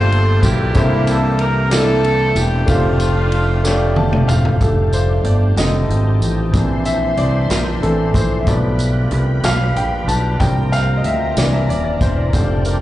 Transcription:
Already playing: G1 G2 F3 A3 A#3 D4 F4 G4 A4 C5 D5
0.12 ride
0.43 B1 A#3 E4 G4, kick, ride, tambourine
0.74 C2 C3 E3 A#3 C4 D4 E4 G4 A4 C5, kick, ride, tambourine
1.07 A4, ride, tambourine
1.39 A#4, ride
1.69 A#3 D4 E4 A4 D5, snare, ride, tambourine
2.04 ride
2.35 E1 G4, ride, tambourine
2.66 F1 F3 A3 C4 D4 F4 G4 A#4, kick, ride, tambourine
2.75 C5
3.00 ride, tambourine
3.32 ride
3.64 A3 D4 F4 G4 C#5, snare, tambourine
3.73 D5
3.96 A5, high tom
4.13 mid tom
4.28 E1 F5, mid tom, tambourine
4.45 floor tom
4.60 F1 F3 G3 A3 D4 G4 A4 F5 G5 A5, kick, closed hi-hat, tambourine
4.92 C5, closed hi-hat, tambourine
5.24 G1 D5, closed hi-hat
5.56 F1 D3 D#3 F3 G3 A3 C4 G4 D#5, snare, closed hi-hat, tambourine
5.89 G#1, closed hi-hat
6.21 A1, closed hi-hat, tambourine
6.52 A#1 E3 A#3 C4 D4 G#4 E5 C6, kick, closed hi-hat, tambourine
6.59 C5
6.85 E5, closed hi-hat, tambourine
7.17 C2 D5, closed hi-hat
7.50 A#1 A#4, snare, closed hi-hat, tambourine
7.82 A1 E3 A3 C4 D4 A4, closed hi-hat
8.14 A#1 C5, kick, closed hi-hat, tambourine
8.41 E5
8.47 B1 F3 G3 A3 B3 D4 F4 A4 D5 G5 B5, kick, closed hi-hat, tambourine
8.53 B4
8.79 closed hi-hat, tambourine
9.11 C2, closed hi-hat
9.43 B1 F5, snare, closed hi-hat, tambourine
9.76 A#1 G5, closed hi-hat
10.08 B1 A5, closed hi-hat, tambourine
10.40 C2 F3 G3 A#3 C4 D4 F4 A#4 C5 G5 A#5, kick, closed hi-hat, tambourine
10.72 F5, snare, closed hi-hat, tambourine
10.97 D#5
11.04 D2 E5, closed hi-hat
11.37 C2 E3 A#3 C4 D4 A#4 D5 E5, snare, closed hi-hat, tambourine
11.54 E5
11.69 D#1 D5, closed hi-hat
11.84 D5
12.01 E1 C5, kick, closed hi-hat, tambourine
12.17 D5
12.33 F1 G3 A3 D4 F4 G4 C5 G5 A5, kick, closed hi-hat, tambourine
12.65 A#4, closed hi-hat, tambourine

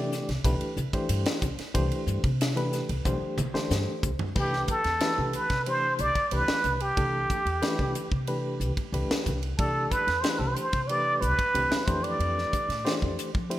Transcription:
Already playing: C3 E3 A3 D4 G4 D5
0.12 snare, hi-hat pedal
0.29 C2, snare, ride
0.44 B1 E3 A3 D4 G4 B4, kick, hi-hat pedal, ride
0.61 muted upright bass stroke, ride
0.77 C2, hi-hat pedal
0.93 E3 A3 D4 G4 C5, muted upright bass stroke, kick, ride
1.09 G2, hi-hat pedal, ride
1.26 snare, ride
1.42 C2, kick, hi-hat pedal
1.58 muted upright bass stroke, snare, ride
1.74 C2 E3 A3 D4 G4 C5, kick, hi-hat pedal, ride
1.92 ride
2.07 G2, hi-hat pedal
2.24 C3, kick, ride
2.41 snare, hi-hat pedal, ride
2.56 E3 A3 D4 G4 B4, ride
2.73 snare, hi-hat pedal
2.89 C2, ride
3.05 B1 E3 A3 D4 G4 C5, kick, hi-hat pedal, high tom
3.21 muted upright bass stroke
3.37 C2, hi-hat pedal, mid tom
3.54 E3 A3 D4 G4 C5, muted upright bass stroke, snare
3.70 G2, snare, hi-hat pedal
4.03 C2, kick, hi-hat pedal
4.19 muted upright bass stroke, floor tom
4.35 C2 E3 A3 D4 G4 B4, kick, crash
4.53 snare
4.68 A4, muted upright bass stroke, kick, hi-hat pedal, ride
4.84 E2, snare, ride
5.00 E3 A3 D4 G4 B4, snare, ride
5.18 C2
5.33 B4, hi-hat pedal, ride
5.50 C3, kick, snare, ride
5.66 E3 A3 D4 G4 C5, ride
5.99 C2 D5, hi-hat pedal, ride
6.15 muted upright bass stroke, kick, ride
6.31 C2 E3 A3 D4 G4 B4, ride
6.48 muted upright bass stroke, snare
6.64 C2, hi-hat pedal, ride
6.80 G4, ride
6.97 C2 E3 A3 D4 G4 A4, kick, ride
7.30 muted upright bass stroke, kick, hi-hat pedal, ride
7.45 E2, ride
7.62 E3 A3 D4 G4 B4, snare, ride
7.79 C2, kick
7.95 hi-hat pedal, ride
8.12 C3, kick
8.27 E3 A3 D4 G4 B4, ride
8.60 C2, hi-hat pedal, ride
8.77 muted upright bass stroke, kick, ride
8.92 C2 E3 A3 D4 G4 B4, ride
9.09 muted upright bass stroke, snare
9.26 C2, kick, hi-hat pedal, ride
9.43 ride
9.58 C2 E3 A3 D4 G4 A4 D5, kick, ride
9.91 B4, muted upright bass stroke, kick, hi-hat pedal, ride
10.07 E2, snare, ride
10.21 E3 A3 D4 G4 C5, snare, ride
10.29 B4
10.39 C2 A4
10.47 B4
10.54 C5, hi-hat pedal, ride
10.73 C3, kick, ride
10.88 E3 A3 D4 G4 B4 D5, ride
11.21 C2 B4, hi-hat pedal, ride
11.39 muted upright bass stroke, kick, ride
11.54 C2 E3 A3 C4 D4 G4, ride
11.71 muted upright bass stroke, snare
11.86 F2 E3 A3 D4 G4 B4 C5, kick, hi-hat pedal, ride
12.03 D5, ride
12.20 F2, ride
12.38 snare
12.53 muted upright bass stroke, kick, hi-hat pedal, ride
12.69 A2, snare, ride
12.85 E3 A3 D4 G4 C5, snare, ride
13.02 F2, kick
13.19 hi-hat pedal, ride
13.35 F3, kick
13.50 A3 D4 E4 G4 C5, ride

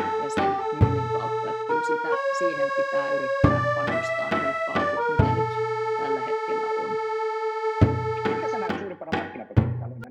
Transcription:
Already playing: A4 A5
0.37 G4 G5, darbuka tek, frame drum
0.58 A4 A5
0.81 A4 A5, frame drum, darbuka dum
1.69 A#4 A#5, darbuka ka
2.12 C#5 C#6
2.56 darbuka ka
3.44 D5 D6, darbuka dum, frame drum
3.87 E5, darbuka tek, frame drum
4.31 E5 E6, darbuka tek, frame drum
4.75 D5 D6, darbuka tek, frame drum
4.97 A#4 A#5
5.19 A4 A5, darbuka dum, frame drum
6.06 darbuka ka
6.95 darbuka ka
7.81 frame drum, darbuka dum
8.25 darbuka tek, frame drum
8.69 darbuka tek, frame drum
9.12 darbuka tek, frame drum
9.57 frame drum, darbuka dum

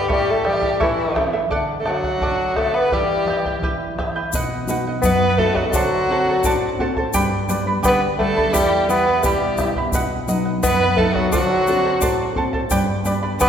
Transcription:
0.08 A2 E4 A4 C#5 E5 G5, bombo low
0.12 G3 G4
0.29 A3 A4
0.43 E3 G3 E4 A4 E5 G5, bombo rim
0.47 G4
0.62 E4 A4 E5, bombo low
0.80 A2 E3 E4 A4 C#5 E5 G5, bombo low
1.15 E3 E4 A4 E5 G5, bombo rim, bombo low
1.33 E4 A4 E5
1.50 D3 A4 D5 F#5, bombo low
1.79 A3 A4
1.85 D3 F#3 A4 D5 F#5, bombo rim
1.90 F#4
2.03 D5 F#5, bombo low
2.21 D3 A4 D5 F#5, bombo low
2.56 D3 A3 A4 D5 F#5, bombo rim, bombo low
2.74 B3 B4 D5 F#5
2.92 E3 G3 E4 G4 B4 E5 G5, bombo low
3.28 E3 E4 B4 E5 G5, bombo rim
3.45 E4 B4 G5, bombo low
3.62 E3 E4 G4 B4 E5 G5, bombo low
3.98 E3 E4 B4 E5 G5, bombo rim, bombo low
4.16 E4 B4 G5
4.33 B2 B4 D#5 F#5, bombo low, shaker
4.67 B3 D#4 F#4 B4 D#5 F#5, shaker
4.87 D#5 F#5
5.02 F#2 B3 B4 D#5 F#5, bombo low, shaker
5.38 A3 B3 D#4 F#4 A4 B4 D#5 F#5, bombo low
5.55 F#3 F#4 D#5 F#5, bombo low
5.66 A3
5.70 D3 F#3 A4, bombo low, shaker
5.74 F#4 A4 C5 D5 F#5 A5
6.09 C4 D4 F#4 A4 C5 F#5 A5
6.29 A4 C5 A5
6.44 A2 A4 C5 D5 F#5 A5, bombo low, shaker
6.79 C4 D4 F#4 A4 C5 F#5 A5, bombo low
6.96 A4 C5 A5, bombo low
7.13 G2 G4 B4 D5 G5 B5, bombo low, shaker
7.49 G3 B3 D4 B4 D5 G5 B5, shaker
7.67 B4 D5 B5
7.83 D3 B3 G4 B4 D5 G5 B5, bombo low, shaker
7.87 B4
8.18 G3 A3 B3 D4 A4 B4 D5 G5 B5, bombo low
8.36 B4 D5 B5, bombo low
8.53 E2 G3 E4 G4 E5 G5 B5, bombo low, shaker
8.87 G3 B3 E4 B4 E5 G5 B5, shaker
9.07 E4 E5 B5
9.23 B2 G3 E4 G4 E5 G5 B5, bombo low, shaker
9.57 G3 B3 E4 E5 G5, bombo rim, bombo low, shaker
9.61 B5
9.76 E4 E5 B5, bombo low
9.92 B2 B4 D#5 F#5, bombo low, shaker
10.27 F#3 B3 D#4 B4 D#5 F#5, shaker
10.45 D#5 F#5
10.63 F#2 B3 B4 D#5 F#5, bombo low, shaker
10.96 F#3 A3 B3 D#4 A4 B4 D#5 F#5, bombo low
11.13 F#3 F#4 D#5 F#5, bombo low
11.32 D3 F#3 F#4 A4 C5 D5 F#5 A5, bombo low, shaker
11.67 C4 D4 F#4 A4 C5 F#5 A5, shaker
11.84 A4 C5 A5
12.01 A2 A4 C5 D5 F#5 A5, bombo low, shaker
12.35 C4 D4 F#4 A4 C5 F#5 A5, bombo low
12.53 A4 C5 A5, bombo low
12.70 G2 G4 B4 D5 G5 B5, bombo low, shaker
13.04 G3 B3 D4 B4 D5 G5 B5, shaker
13.23 B4 D5 B5
13.39 D3 B3 G4 B4 D5 G5 B5, bombo low, shaker

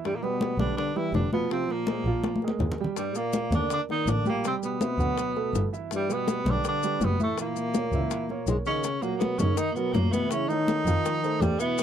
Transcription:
Already playing: E3 E4 E5
0.05 G2 G3, high bongo, high conga
0.16 A#2 A#3
0.22 B2 G3 B3 G4 B4, high bongo, high conga
0.41 high bongo, high conga
0.58 B1 D3 G3 D4 G4 B4, high conga
0.77 D3 D4, high bongo, high conga
0.95 E3 G3 E4 G4 B4, high bongo, high conga
1.14 F1 D3 D4, high bongo, low bongo, high conga
1.33 B2 F3 B3 F4 F5, high bongo, high conga
1.50 C3 F3 C4 F4 F5, high bongo, high conga
1.69 A#2 A#3, high bongo, high conga
1.87 G#3 G#4 C5, high bongo, high conga
2.05 A#1 F3 F4 F5, high conga
2.24 high bongo, high conga
2.36 high conga
2.42 G#3 G#4 A#4, high bongo
2.48 high conga
2.60 D#2, high bongo, low bongo
2.72 low conga
2.78 G3 G4 G5, high bongo
2.84 low conga
2.96 G2 G3, high bongo, high conga, maracas
3.15 A#2 A#3 A#4 D5, high bongo, high conga, maracas
3.33 high bongo, high conga, maracas
3.52 D#2 D3 A#3 D4 A#4 D5, high conga, maracas
3.70 D3 D4, high bongo, high conga, maracas
3.89 D#3 A#3 D#4 A#4 D5, high bongo, high conga
4.07 A1 D3 D4, high bongo, low bongo, high conga, maracas
4.26 A#2 G3 A#3 G4 G5, high bongo, high conga, maracas
4.44 C3 G3 C4 G4 G5, high bongo, high conga, maracas
4.63 B2 B3, high bongo, high conga, maracas
4.81 C4 C5 E5, high bongo, high conga, maracas
4.98 D2 F#3 F#4 F#5, high conga, maracas
5.18 high bongo, high conga, maracas
5.36 A3 A4 B4, high bongo, high conga
5.54 G1, high bongo, low bongo, high conga, maracas
5.73 E3 E4 E5, high bongo, maracas
5.91 G2, high bongo, high conga, maracas
5.95 G3
6.09 B2 G3 B3 G4 B4, high bongo, high conga, maracas
6.28 high bongo, high conga, maracas
6.46 B1 D3 G3 G4 B4, high conga, maracas
6.50 D4
6.65 D3 D4, high bongo, high conga, maracas
6.83 G3 G4 B4, high bongo, high conga, maracas
7.01 F#1 B2 B3, high bongo, low bongo, high conga, maracas
7.20 A2 E3 A3 E4 E5, high bongo, high conga, maracas
7.38 A#2 E3 A#3 E4 E5, high bongo, high conga, maracas
7.56 high bongo, high conga, maracas
7.74 A#3 A#4 C#5, high bongo, high conga, maracas
7.92 C#2 E3 E4 E5, high conga, maracas
8.11 high bongo, high conga, maracas
8.29 A#3 A#4 C#5, high bongo, high conga
8.47 B1 G#2 G#3, high bongo, low bongo, high conga, maracas
8.66 C#3 D#3 C#4 D#4 D#5, high bongo, maracas
8.84 high bongo, high conga, maracas
9.01 A#2 F#3 A#3 F#4 A#4, high bongo, high conga, maracas
9.16 A#2 A#3 B3
9.21 B2, high bongo, high conga, maracas
9.39 F#2 C#3 D#3 C#4 D#4 D#5, high bongo, high conga, low conga, maracas
9.57 D#3 D#4, high bongo, high conga, maracas
9.72 A#2 A#3 B3
9.76 B2 F#3 F#4 A#4, high conga, maracas
9.93 F#2 A#2 A#3, high bongo, low bongo, high conga, maracas
10.12 B2 E3 B3 E4 E5, high bongo, high conga, maracas
10.30 C#3 E3 C#4 E4 E5, high bongo, high conga, maracas
10.48 D#3 A3 D#4 A4, high bongo, high conga, maracas
10.53 C#5
10.68 high bongo, high conga, maracas
10.86 F2 F3 F4 F5, high bongo, high conga, maracas
11.05 high bongo, high conga, maracas
11.23 A3 A4 C5, high conga, maracas
11.41 E2 G2 G3, high bongo, low bongo, high conga, maracas
11.60 B2 E3 B3 E4 E5, high bongo, maracas
11.78 high bongo, high conga, maracas

